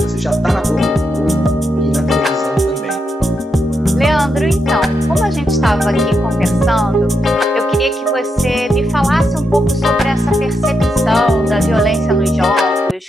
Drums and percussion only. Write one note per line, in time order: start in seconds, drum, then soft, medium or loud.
0.00 shaker medium
0.17 shaker soft
0.32 shaker soft
0.49 kick loud
0.49 shaker soft
0.65 shaker medium
0.81 high conga medium
0.81 shaker soft
0.96 kick loud
0.96 shaker soft
1.15 shaker soft
1.28 low conga medium
1.28 shaker medium
1.46 kick loud
1.46 shaker soft
1.62 shaker soft
1.94 shaker medium
2.12 shaker soft
2.25 clap medium
2.25 shaker soft
2.44 shaker soft
2.57 kick loud
2.57 shaker medium
2.76 shaker soft
2.91 shaker soft
3.08 shaker soft
3.23 shaker medium
3.39 high conga medium
3.39 shaker soft
3.54 kick loud
3.54 shaker soft
3.73 shaker soft
3.86 low conga medium
3.86 shaker medium
4.04 kick loud
4.04 shaker soft
4.19 shaker soft
4.37 shaker soft
4.51 kick medium
4.51 shaker medium
4.69 shaker soft
4.83 clap medium
4.83 shaker soft
5.01 shaker soft
5.15 kick medium
5.15 shaker medium
5.34 shaker soft
5.49 shaker soft
5.65 kick loud
5.65 shaker soft
5.81 shaker medium
5.98 high conga medium
5.98 shaker soft
6.12 kick loud
6.12 shaker soft
6.31 shaker soft
6.43 low conga medium
6.43 shaker medium
6.62 kick medium
6.62 shaker soft
6.78 shaker soft
7.10 shaker medium
7.27 shaker soft
7.41 clap medium
7.41 shaker soft
7.60 shaker soft
7.73 kick loud
7.73 shaker medium
7.92 shaker soft
8.07 shaker soft
8.25 shaker soft
8.39 shaker medium
8.55 high conga medium
8.55 shaker soft
8.70 kick loud
8.70 shaker soft
8.89 shaker soft
9.03 low conga medium
9.03 shaker medium
9.20 kick medium
9.20 shaker soft
9.37 shaker soft
9.54 shaker soft
9.67 kick medium
9.67 shaker medium
9.86 shaker soft
10.00 clap medium
10.00 shaker soft
10.19 shaker soft
10.32 kick medium
10.32 shaker medium
10.51 shaker soft
10.65 shaker soft
10.81 kick medium
10.81 shaker soft
10.97 shaker medium
11.14 high conga medium
11.14 shaker soft
11.28 kick loud
11.28 shaker soft
11.47 shaker soft
11.60 low conga medium
11.60 shaker medium
11.78 kick medium
11.78 shaker soft
11.94 shaker soft
12.26 shaker medium
12.44 shaker soft
12.58 clap medium
12.58 shaker soft
12.76 shaker soft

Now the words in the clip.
Você já está na boca do povo e na televisão também. Leandro, então, como a gente estava aqui conversando, eu queria que você me falasse um pouco sobre essa percepção da violência nos jogos,